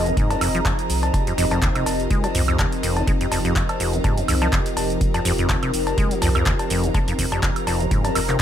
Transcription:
Already playing: F1 F3 C4 D#4 F4 G#4 A#4 D#5 A#5
0.06 D#2, closed hi-hat, shaker
0.17 G#2, kick, closed hi-hat, shaker
0.30 F2, closed hi-hat, cowbell, shaker
0.41 F1 F2, open hi-hat, high woodblock, shaker
0.55 F3, closed hi-hat, shaker
0.65 F2, kick, clap, closed hi-hat, cowbell, shaker
0.79 closed hi-hat, shaker
0.90 C2, open hi-hat, shaker
1.03 closed hi-hat, cowbell, shaker
1.14 G4, kick, closed hi-hat, cowbell, shaker
1.27 F2, closed hi-hat, shaker
1.38 F1 F2, open hi-hat, shaker
1.51 F2, closed hi-hat, cowbell, shaker
1.62 D#2, kick, clap, closed hi-hat, shaker
1.75 C3, closed hi-hat, high woodblock
1.86 F1, open hi-hat, cowbell, shaker
2.00 closed hi-hat, shaker
2.11 G#3, kick, closed hi-hat, shaker
2.24 F3, closed hi-hat, cowbell, shaker
2.35 C2 F2, open hi-hat, shaker
2.48 F2, closed hi-hat, high woodblock, shaker
2.59 D#2, kick, clap, closed hi-hat, cowbell, shaker
2.72 closed hi-hat, shaker
2.83 F1 F2, open hi-hat, shaker
2.97 D#2, closed hi-hat, cowbell, shaker
3.07 G#3, kick, closed hi-hat, shaker
3.21 F2, closed hi-hat, shaker
3.31 F1 F2, open hi-hat, cowbell, shaker
3.45 F2, closed hi-hat, shaker
3.56 F2, kick, clap, closed hi-hat, shaker
3.69 closed hi-hat, cowbell, high woodblock
3.80 F1 F2, open hi-hat, shaker
3.93 D#2, closed hi-hat, shaker
4.04 G#2, kick, closed hi-hat, cowbell, shaker
4.17 F2, closed hi-hat, shaker
4.28 C2 F2, open hi-hat, high woodblock, shaker
4.42 F3, closed hi-hat, cowbell, shaker
4.53 F2, kick, clap, closed hi-hat, shaker
4.66 closed hi-hat, shaker
4.77 F1, open hi-hat, cowbell, shaker
4.90 closed hi-hat, shaker
5.01 kick, closed hi-hat, shaker
5.14 F2, closed hi-hat, cowbell, shaker
5.25 F1 F2, open hi-hat, shaker
5.38 F2, closed hi-hat, shaker
5.49 D#2, kick, clap, closed hi-hat, cowbell, shaker
5.63 C3, closed hi-hat, high woodblock
5.74 F1, open hi-hat, shaker
5.87 closed hi-hat, cowbell, shaker
5.98 G#3, kick, closed hi-hat, shaker
6.11 F3, closed hi-hat, shaker
6.22 C2 F2 A#5, open hi-hat, cowbell, shaker
6.35 F2, closed hi-hat, high woodblock, shaker
6.46 D#2, kick, clap, closed hi-hat, shaker
6.59 closed hi-hat, cowbell, shaker
6.70 F1 F2, open hi-hat, shaker
6.84 D#2, closed hi-hat, shaker
6.94 G#3, kick, closed hi-hat, cowbell, shaker
7.08 F2, closed hi-hat, shaker
7.19 F1 F2, kick, open hi-hat, shaker
7.32 F2, closed hi-hat, cowbell, shaker
7.43 F2, kick, clap, closed hi-hat, shaker
7.56 closed hi-hat, high woodblock, shaker
7.67 F1 F2 D5, open hi-hat, cowbell, shaker
7.80 D#2, closed hi-hat, shaker
7.91 G#2, kick, closed hi-hat, shaker
8.04 F2, closed hi-hat, cowbell, shaker
8.15 F1 F2, open hi-hat, high woodblock, shaker
8.29 C3, clap, closed hi-hat, shaker

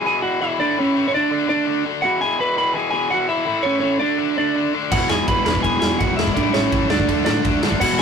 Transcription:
0.04 E2 B2 E3 G#4 G#5
0.22 E2 B2 E3 F#4 F#5
0.40 E2 B2 E3 E4 E5
0.59 A2 E3 A3 D4 D5
0.77 A2 E3 A3 C#4 C#5
0.95 A2 E3 A3
1.08 C#5
1.12 D3 A3 D4 D5
1.17 D4
1.31 D3 A3 D4
1.47 D3 A3 D4 D5
1.66 D3 A3 D4
1.85 D3 A3 D4
2.02 E2 B2 E3 F#4 F#5
2.21 E2 B2 E3 G#4 G#5
2.39 E2 B2 E3 B4 B5
2.56 E2 B2 E3 B4 B5
2.74 E2 B2 E3 G#4 G#5
2.91 E2 B2 E3 G#4 G#5
3.10 E2 B2 E3 F#4 F#5
3.28 E2 B2 E3 E4 E5
3.45 A2 E3 A3
3.63 A2 E3 A3 C#4 C#5
3.80 A2 E3 C#4 C#5
3.84 A3
3.99 D3 A3 D4 D5
4.18 D3 A3 D4
4.36 D3 A3 D4 D5
4.55 D3 A3 D4
4.73 D3 A3 D4
4.91 E1 E2 B2 E3 F#4 F#5, kick, crash
5.09 E1 E2 B2 E3 G#4 G#5, snare
5.28 B1 E2 B2 E3 B4 B5, kick, ride
5.45 E1 E2 B2 E3 B4 B5, snare
5.55 kick
5.63 E1 E2 B2 E3 G#4 G#5, kick, ride
5.79 E1 E2 G#4 G#5, snare
5.83 B2 E3
5.99 E1 E2 B2 E3 F#4 F#5, kick, ride
6.17 E1 E2 B2 E3 E4 E5, snare
6.27 kick
6.34 A1 A2 E3 A3 D4 D5, kick, ride
6.53 A1 A2 E3 A3 C#4 C#5, snare
6.71 A1 A2 E3 A3, kick, ride
6.90 D2 D3 A3 D4 D5, snare
7.00 kick
7.09 D2 D3 A3 D4, kick, ride
7.25 A2 D3 A3 D4 D5, snare
7.44 D2 D3 A3 D4, kick, ride
7.63 D3 A3 D4, snare
7.72 kick
7.80 E1 E2 B2 E3 F#4 F#5, kick, crash
7.98 E2 B2

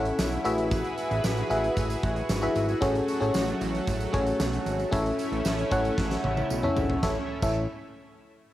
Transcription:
Already playing: A1 A3 C#4 E4 A4 C#5 E5 F#5
0.05 closed hi-hat
0.19 B1, snare, tambourine
0.32 closed hi-hat
0.44 A1 E4 F#4 G#4 B4 E5, closed hi-hat, tambourine
0.58 closed hi-hat
0.71 kick, closed hi-hat, tambourine
0.84 closed hi-hat
0.98 closed hi-hat, tambourine
1.11 A1, closed hi-hat, tambourine
1.24 A1, snare, tambourine
1.37 closed hi-hat
1.49 A1 E4 F#4 G#4 B4 E5, closed hi-hat, tambourine
1.64 closed hi-hat
1.77 A1, kick, closed hi-hat, tambourine
1.90 closed hi-hat, tambourine
2.03 A1, kick, closed hi-hat
2.16 closed hi-hat
2.29 G#1, snare, tambourine
2.42 E4 F#4 G#4 B4 E5, closed hi-hat
2.55 G#1, closed hi-hat, tambourine
2.69 closed hi-hat, tambourine
2.81 A1 F#3 A3 C#4 F#4 G#4 A4 C#5, kick, closed hi-hat, tambourine
2.95 closed hi-hat
3.08 closed hi-hat, tambourine
3.20 A1 C#4 F#4 G#4 A4 C#5, closed hi-hat
3.34 A1, snare, tambourine
3.48 closed hi-hat
3.61 A1, closed hi-hat, tambourine
3.75 closed hi-hat
3.87 A1, kick, closed hi-hat, tambourine
4.00 closed hi-hat, tambourine
4.13 A1 C#4 F#4 G#4 A4 C#5, kick, closed hi-hat
4.26 closed hi-hat, tambourine
4.40 B1, snare, tambourine
4.53 closed hi-hat
4.66 G#1, closed hi-hat, tambourine
4.79 closed hi-hat, tambourine
4.91 A1 A3 C#4 E4 A4 C#5 E5, kick, closed hi-hat, tambourine
5.06 closed hi-hat
5.19 closed hi-hat, tambourine
5.32 A1, closed hi-hat
5.45 A1, snare, tambourine
5.58 closed hi-hat
5.71 A1 C#4 E4 A4 C#5 F#5, kick, closed hi-hat, tambourine
5.85 closed hi-hat, tambourine
5.98 A1, kick, snare, tambourine
6.11 snare, tambourine
6.24 A1, high tom
6.37 high tom, tambourine
6.50 B1, tambourine
6.63 C#4 E4 A4 C#5 E5, mid tom
6.77 G#1, floor tom, tambourine
6.90 floor tom
7.03 A1 A2 A3 C#4 E4 A4 C#5 E5, kick, snare, tambourine
7.42 A1 E4 A4 C#5 E5, kick, crash, tambourine

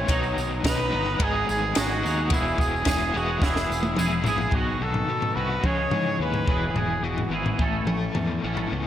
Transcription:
Already playing: C#5
0.08 B1 B2 D#3 F#3 B3 D#4, kick, ride bell, tambourine
0.23 tambourine
0.37 B1, tambourine
0.64 B1 B2 D#3 F#3 B3 D#4, kick, snare, ride bell, tambourine
0.69 B4
0.91 G1 B2 D#3 F#3 B3 D#4
1.19 G#1 G#2 D#3 G#3 B3 D#4 G#4, kick, ride bell
1.23 G#4
1.49 G#1 G#4, tambourine
1.75 G#1 G#2 D#3 G#3 B3 D#4 F#4 G#4, snare, ride bell, tambourine
1.92 tambourine
2.01 D#2 G#2 D#3 G#3 B3 D#4 G#4
2.06 tambourine
2.30 E1 E3 G#3 B3 E4 G#4, kick, ride bell, tambourine
2.48 tambourine
2.58 E1 G#4, kick, tambourine
2.76 tambourine
2.85 E1 E3 G#3 B3 E4 G#4, kick, snare, ride bell, tambourine
3.02 tambourine
3.13 E1 E3 G#3 B3 E4 F#4 G#4, tambourine
3.41 E1 E3 G#3 B3 E4 G#4, kick, snare, tambourine
3.56 snare
3.70 E1, tambourine
3.83 high tom
3.97 E1 E3 G#3 B3 E4 G#4, mid tom, tambourine
4.24 A#1 E3 G#3 B3 E4, floor tom, tambourine
4.28 G#4
4.38 floor tom, tambourine
4.51 B1 B2 D#3 B3 F#4, kick, floor tom
4.55 C#4 F#4
4.81 B1 D#3 A4
4.94 floor tom
5.08 B2 B3
5.22 floor tom
5.36 C2 D#3 B3 C#4 F#4 B4
5.63 C#2 C#3 E3 G#3 C#4 G#4 C#5, kick, mid tom
5.91 G#2 E3, floor tom, mid tom
6.19 D#2 G#3 B4
6.34 floor tom
6.47 E1 E3 B3 E4 G#4, kick
6.74 E1 E3 G#4, floor tom
7.01 E1 E3 F#4
7.18 floor tom
7.29 G#1 E3 B3 E4
7.34 E4 G#4
7.46 floor tom
7.59 A1 E3 A3 B3 C#4 A4, kick
7.85 A1 A4, mid tom
8.15 E2 B3, floor tom, mid tom
8.43 A1 E3 B3 C#4 E4 A4
8.57 floor tom
8.72 C#2 B3

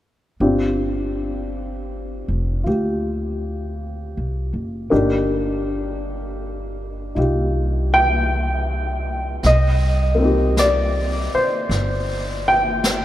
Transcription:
0.40 G1 C4 D4 F4 G4
2.28 F1
2.64 D2 F4 G4
4.17 C2
4.54 F#1
4.90 G1 A#3 D4 D#4 G4
7.15 C2 D#4 F4 G4
7.94 G5
9.43 C2 D#5, brush sweep, snare
10.15 A#3 C4
10.22 D#4 G4
10.57 D5, brush sweep, snare, hi-hat pedal
11.35 C5, muted upright bass stroke
11.69 G1, brush sweep, snare
12.48 G5
12.84 brush sweep, snare, hi-hat pedal

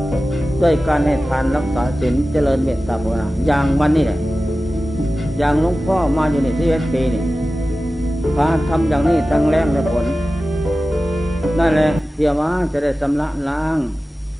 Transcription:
Already playing: G1 G2 D3 D4 G4 B4 D5 E5 F5 G5
0.11 C2 E3 B3 C5 E5
0.31 E4
0.39 E3 B3
0.50 G4
0.69 E3 E4 B4
0.88 E5
0.96 E3 D4
1.06 G5
1.22 E3 C4 B4
1.43 E4
1.52 E3 B3
1.62 G2
1.80 D2 F3 A3 E5
2.08 A2
2.34 F4 A4
2.61 E4
2.88 F4 A4
3.14 A2
3.40 D2
3.67 E4
3.94 F4 A4
4.20 A2
4.47 F4 A4
4.73 E4
4.99 A1 B3 E4
5.25 E2
5.51 E4 A4
5.78 B3
6.05 E4 A4
6.31 E2
6.59 A1
6.87 B3
7.15 E4 A4
7.42 E2
7.69 E4 A4
7.97 B3
8.23 D2 F3 A3 F4 A4 D5
8.50 E3
8.78 A2 D3 E4
9.05 D4 F5
9.32 D3 A3 F4 G4 A4 E5
9.60 E3
9.86 F3 F4 D5
10.14 F3
10.40 E3 G4
10.65 D3 B4
10.91 F3 F4 A4
11.43 A1 E3 E4 B4
11.70 G3
11.95 E2 D4

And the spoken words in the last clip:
ด้วยการให้ทานรักษาศีลเจริญเมตตาภาวนาอย่างวันนี้แหละอย่างหลวงพ่อมาอยู่ในที่เอปีนี่พาทำอย่างนี้ทั้งแรงและผลนั่นแหละเพียว่าจะได้สำระล้าง